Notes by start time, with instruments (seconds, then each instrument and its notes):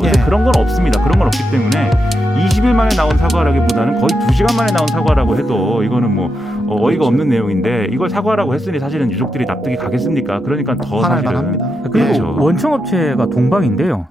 Already playing: 808-style bass C#2, analog synth pad C#3 F3 G#3 B3, felt piano F3 G#3 C#4 D#4 B4, soft synth lead F5
0.14 808-style bass C#2, soft synth lead F#5, kick, closed hi-hat
0.51 808-style bass G#1, felt piano G#3 B3 D#4, analog synth pad B3 F#4 A#4, kick, closed hi-hat
0.56 felt piano F#4 A#4
0.93 closed hi-hat
0.97 soft synth lead G#5
1.07 soft synth lead F#5
1.13 808-style bass G#2, soft synth lead F5, kick, cross-stick
1.25 soft synth lead F#5
1.33 soft synth lead G#5, snare, closed hi-hat
1.72 soft synth lead F5, closed hi-hat
1.92 808-style bass G#2, kick
2.12 soft synth lead F#5, closed hi-hat
2.51 808-style bass G#1, kick, closed hi-hat
2.91 snare, closed hi-hat
3.10 808-style bass D#2, kick, cross-stick
3.29 felt piano G#3 B3 D#4 F#4 A#4, soft synth lead F5, closed hi-hat
3.66 felt piano G#3 A#3 C#4, analog synth pad A#3 C#4, closed hi-hat
3.72 felt piano F4 A4
3.80 felt piano A#4
4.09 soft synth lead G#5, closed hi-hat
4.29 808-style bass A#2, kick
4.48 snare, closed hi-hat
4.58 closed hi-hat
4.68 closed hi-hat
4.78 closed hi-hat
4.88 closed hi-hat
5.08 808-style bass C#2, kick
5.24 analog synth pad C#3 B3 F4, felt piano G#3 C#4 D#4
5.30 felt piano F4 B4
6.82 analog synth pad G#2 F#3 B3 A#4, felt piano G#3 B3 D#4
6.88 felt piano F#4 A#4
7.65 clap
9.23 felt piano C#5 F#5, clap
9.42 felt piano B4 F5
9.62 felt piano A#4 D#5
9.82 felt piano F#4 B4
9.98 analog synth pad C#3 G#3 F4, felt piano G#3 C#4 D#4
10.04 felt piano F4 B4
10.81 clap
11.20 felt piano D#5
11.59 felt piano F5
11.97 felt piano G#3 C#4 D#4 F4 G#4 F5
12.38 felt piano G#5, clap
12.78 felt piano G#5
13.13 analog synth pad G#2 F#3 A#4, felt piano G#3 B3 D#4
13.19 felt piano F#4 A#4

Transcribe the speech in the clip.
근데 예. 그런 건 없습니다. 그런 건 없기 때문에 20일 만에 나온 사과라기보다는 거의 2시간 만에 나온 사과라고 해도 이거는 뭐 어, 어이가 그렇죠. 없는 내용인데 이걸 사과라고 했으니 사실은 유족들이 납득이 가겠습니까? 그러니까 더 사실은 만합니다. 그리고 그렇죠. 원청 업체가 동방인데요.